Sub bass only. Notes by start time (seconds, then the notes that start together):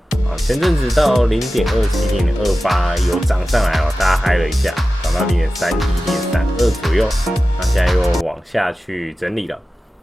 0.12 G1
0.38 D1
0.90 G1
1.57 G1
2.19 A#1
2.45 F1
2.97 A#1
3.48 F1
3.74 D#2
4.00 F1
4.26 F1
4.52 C2
5.04 F1
5.71 F1
6.33 D#1
6.59 A#1
7.11 D#1
7.62 A#1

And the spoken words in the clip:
啊。前阵子到零点二七、零点二八有涨上来哦，大家嗨了一下，涨到零点三一、零点三二左右。那现在又往下去整理了。